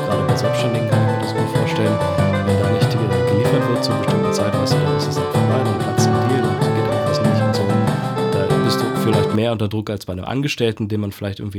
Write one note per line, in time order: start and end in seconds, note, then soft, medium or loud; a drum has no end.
0.00 0.25 D3 medium
0.00 0.29 C5 medium
0.10 0.25 D3 medium
0.10 0.54 A3 medium
0.10 0.54 C4 medium
0.10 0.55 F#4 medium
0.10 0.27 A4 medium
0.10 0.26 C5 medium
0.10 0.26 D5 medium
0.10 pandeiro medium
0.27 0.88 A2 medium
0.27 0.82 B2 medium
0.27 0.42 F#4 soft
0.27 0.43 A4 medium
0.27 0.43 B4 medium
0.27 0.43 C5 medium
0.27 0.43 D5 medium
0.27 pandeiro medium
0.44 0.90 A4 medium
0.44 0.91 C5 medium
0.44 0.90 D5 medium
0.44 0.92 D5 medium
0.44 pandeiro soft
0.59 0.78 A3 medium
0.59 0.78 C4 medium
0.59 0.79 F#4 medium
0.59 pandeiro medium
0.74 pandeiro medium
0.90 1.45 A2 loud
0.90 1.52 A3 medium
0.90 1.22 C4 medium
0.90 1.22 E4 medium
0.90 1.06 A4 soft
0.90 1.06 B4 medium
0.90 1.22 B4 medium
0.90 1.08 C5 medium
0.90 1.06 C5 soft
0.90 1.06 A5 soft
0.90 pandeiro medium
1.07 1.34 B4 medium
1.07 1.21 B4 medium
1.07 1.21 C5 medium
1.07 1.21 A5 medium
1.07 pandeiro soft
1.22 muted cavaquinho stroke soft
1.22 pandeiro medium
1.35 1.65 C4 medium
1.35 1.65 E4 medium
1.35 1.43 A4 medium
1.35 1.69 B4 medium
1.35 1.65 B4 medium
1.35 1.69 C5 medium
1.35 1.68 A5 medium
1.35 pandeiro medium
1.53 2.15 E3 medium
1.53 1.95 E3 medium
1.53 1.86 B4 medium
1.53 pandeiro medium
1.71 2.13 C4 medium
1.71 2.14 E4 medium
1.71 1.85 B4 medium
1.71 2.14 B4 medium
1.71 1.84 C5 medium
1.71 1.85 A5 medium
1.71 pandeiro soft
1.84 2.00 A4 soft
1.84 1.99 B4 medium
1.84 2.00 C5 medium
1.84 2.32 D5 medium
1.84 1.99 A5 soft
1.84 pandeiro medium
2.00 2.15 F#2 medium
2.00 2.16 B4 medium
2.00 2.17 C5 medium
2.00 2.16 A5 medium
2.00 pandeiro medium
2.17 2.58 G2 loud
2.17 2.78 G3 medium
2.17 2.60 D4 medium
2.17 2.32 F4 soft
2.17 2.60 F4 medium
2.17 2.32 G4 soft
2.17 2.33 B4 medium
2.17 2.61 B4 medium
2.17 2.32 D5 medium
2.17 pandeiro medium
2.33 2.47 G4 soft
2.33 2.47 B4 medium
2.33 2.40 C5 medium
2.33 2.47 D5 medium
2.33 pandeiro soft
2.47 2.93 B4 medium
2.47 muted cavaquinho stroke soft
2.47 pandeiro medium
2.62 2.78 G2 medium
2.62 3.07 D4 medium
2.62 3.07 F4 medium
2.62 2.79 G4 medium
2.62 2.79 B4 medium
2.62 3.07 B4 medium
2.62 2.78 D5 medium
2.62 pandeiro medium
2.80 3.35 B2 loud
2.80 3.41 D3 medium
2.80 2.95 F4 medium
2.80 2.96 G4 medium
2.80 2.96 B4 medium
2.80 2.95 D5 medium
2.80 pandeiro medium
2.96 3.43 G4 medium
2.96 3.43 B4 medium
2.96 3.43 D5 medium
2.96 pandeiro soft
3.11 3.31 D4 medium
3.11 3.31 F4 medium
3.11 3.62 B4 loud
3.11 3.31 B4 medium
3.11 pandeiro medium
3.27 pandeiro medium
3.43 3.98 C3 loud
3.43 4.04 C4 medium
3.43 3.58 D4 soft
3.43 3.74 D#4 medium
3.43 3.59 G4 soft
3.43 3.74 G4 medium
3.43 3.59 C5 soft
3.43 3.74 D5 medium
3.43 3.58 D#5 medium
3.43 pandeiro medium
3.60 3.74 G4 medium
3.60 3.77 C5 medium
3.60 3.74 C5 medium
3.60 3.75 D#5 medium
3.60 pandeiro soft
3.75 4.09 D5 medium
3.75 muted cavaquinho stroke soft
3.75 pandeiro medium
3.89 4.18 D#4 medium
3.89 4.18 G4 medium
3.89 4.22 G4 soft
3.89 4.21 C5 medium
3.89 4.18 D5 medium
3.89 4.21 D#5 medium
3.89 pandeiro medium
4.07 4.48 G3 medium
4.07 4.68 G3 medium
4.07 4.37 A4 medium
4.07 pandeiro medium
4.23 4.66 D#4 medium
4.23 4.66 G4 medium
4.23 4.37 G4 medium
4.23 4.38 C5 medium
4.23 4.66 D5 medium
4.23 4.38 D#5 medium
4.23 pandeiro soft
4.38 4.53 D4 soft
4.38 4.53 G4 soft
4.38 4.52 C5 medium
4.38 4.51 D5 medium
4.38 4.51 D#5 medium
4.38 pandeiro medium
4.51 4.67 C3 medium
4.51 4.69 G4 medium
4.51 4.70 C5 medium
4.51 4.69 C5 medium
4.51 4.55 D5 medium
4.51 4.68 D#5 medium
4.51 pandeiro medium
4.70 5.31 D3 medium
4.70 5.11 D3 medium
4.70 4.97 A3 soft
4.70 4.97 C4 medium
4.70 4.85 F#4 soft
4.70 4.98 F#4 medium
4.70 4.85 A4 soft
4.70 4.85 B4 medium
4.70 4.86 C5 medium
4.70 4.86 D5 medium
4.70 pandeiro medium
4.87 5.01 A4 medium
4.87 5.00 A4 soft
4.87 5.01 C5 medium
4.87 5.01 D5 medium
4.87 pandeiro soft
5.01 5.44 A3 medium
5.01 5.44 C4 medium
5.01 5.45 F#4 medium
5.01 muted cavaquinho stroke soft
5.01 pandeiro medium
5.15 5.31 D3 medium
5.15 5.31 A4 medium
5.15 5.33 A4 medium
5.15 5.32 C5 medium
5.15 5.32 D5 medium
5.15 pandeiro medium
5.33 5.94 A2 medium
5.33 5.88 A2 medium
5.33 5.48 F#4 soft
5.33 5.49 A4 medium
5.33 5.50 B4 medium
5.33 5.49 C5 soft
5.33 5.48 D5 medium
5.33 pandeiro medium
5.49 5.77 A3 medium
5.49 5.77 C4 medium
5.49 5.77 F#4 medium
5.49 5.79 G4 medium
5.49 5.96 A4 medium
5.49 5.96 C5 medium
5.49 5.96 D5 medium
5.49 pandeiro soft
5.65 pandeiro medium
5.79 5.91 A3 medium
5.79 5.92 C4 medium
5.79 6.61 F#4 medium
5.79 5.92 F#4 medium
5.79 pandeiro medium
5.96 6.51 A2 medium
5.96 6.57 D3 medium
5.96 6.16 A3 medium
5.96 6.16 C4 medium
5.96 6.11 F#4 soft
5.96 6.16 F#4 medium
5.96 6.12 A4 soft
5.96 6.12 C5 medium
5.96 6.12 D5 medium
5.96 pandeiro medium
6.13 6.27 A4 medium
6.13 6.28 C5 medium
6.13 6.27 D5 medium
6.13 pandeiro soft
6.28 6.47 A3 medium
6.28 6.47 C4 medium
6.28 6.47 F#4 medium
6.28 muted cavaquinho stroke soft
6.28 pandeiro medium
6.42 6.75 A4 soft
6.42 6.74 C5 medium
6.42 6.74 D5 medium
6.42 pandeiro medium
6.59 7.20 A2 medium
6.59 7.01 A2 medium
6.59 6.71 A3 soft
6.59 6.71 C4 medium
6.59 6.72 F#4 medium
6.59 6.91 A4 medium
6.59 pandeiro medium
6.77 6.87 A3 medium
6.77 6.88 C4 medium
6.77 6.88 F#4 medium
6.77 6.90 A4 medium
6.77 6.91 C5 medium
6.77 6.91 D5 medium
6.77 pandeiro soft
6.90 7.12 A3 medium
6.90 7.12 C4 medium
6.90 7.06 F#4 soft
6.90 7.12 F#4 medium
6.90 7.06 A4 soft
6.90 7.05 C5 soft
6.90 7.40 D5 medium
6.90 7.04 D5 medium
6.90 pandeiro medium
7.05 7.20 D3 medium
7.05 7.22 A4 soft
7.05 7.22 C5 medium
7.05 7.21 D5 medium
7.05 pandeiro medium
7.23 7.83 A2 medium
7.23 7.64 A2 medium
7.23 7.66 G3 medium
7.23 7.66 C4 medium
7.23 7.66 E4 medium
7.23 7.38 A4 soft
7.23 7.38 C5 soft
7.23 7.39 E5 soft
7.23 7.38 G5 medium
7.23 pandeiro medium
7.39 7.52 C5 medium
7.39 7.54 C5 soft
7.39 7.54 E5 medium
7.39 7.54 G5 medium
7.39 pandeiro soft
7.53 7.88 B4 medium
7.53 muted cavaquinho stroke soft
7.53 pandeiro medium
7.69 7.83 A2 medium
7.69 8.12 G3 medium
7.69 8.13 C4 medium
7.69 8.13 E4 medium
7.69 7.85 C5 soft
7.69 7.85 E5 medium
7.69 7.84 G5 medium
7.69 pandeiro medium
7.86 8.41 B2 medium
7.86 8.47 E3 medium
7.86 8.01 A4 medium
7.86 8.01 C5 medium
7.86 8.02 E5 medium
7.86 8.01 G5 medium
7.86 pandeiro medium
8.02 8.49 C5 soft
8.02 8.49 E5 medium
8.02 8.48 G5 medium
8.02 pandeiro soft
8.16 8.44 G3 soft
8.16 8.45 C4 medium
8.16 8.45 E4 medium
8.16 8.46 A4 medium
8.16 pandeiro medium
8.32 pandeiro medium
8.49 9.10 C3 medium
8.49 9.04 C3 loud
8.49 8.80 G3 medium
8.49 8.80 A3 medium
8.49 8.64 E4 soft
8.49 8.80 E4 medium
8.49 9.09 G4 medium
8.49 8.64 A4 soft
8.49 8.65 C5 soft
8.49 8.65 E5 soft
8.49 pandeiro medium
8.66 8.79 A4 soft
8.66 8.80 C5 medium
8.66 8.80 E5 medium
8.66 pandeiro soft
8.80 muted cavaquinho stroke soft
8.80 pandeiro medium
8.94 9.23 G3 medium
8.94 9.23 A3 medium
8.94 9.23 E4 medium
8.94 9.27 A4 medium
8.94 9.27 C5 medium
8.94 9.26 E5 medium
8.94 pandeiro medium
9.12 9.35 G2 medium
9.12 9.35 G3 medium
9.12 9.26 A4 medium
9.12 pandeiro medium
9.29 9.35 G3 medium
9.29 9.35 A3 medium
9.29 9.35 E4 medium
9.29 9.35 A4 medium
9.29 9.35 C5 medium
9.29 9.35 E5 medium
9.29 pandeiro soft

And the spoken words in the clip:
Gerade bei Selbstständigen kann ich mir das gut vorstellen. Wenn da nicht äh, geliefert wird zur bestimmten Zeit, weißt du, dann ist es halt vorbei, dann platzt ein Deal, dann geht irgendwas nicht und so. Da bist du vielleicht mehr unter Druck als bei einem Angestellten, dem man vielleicht irgendwie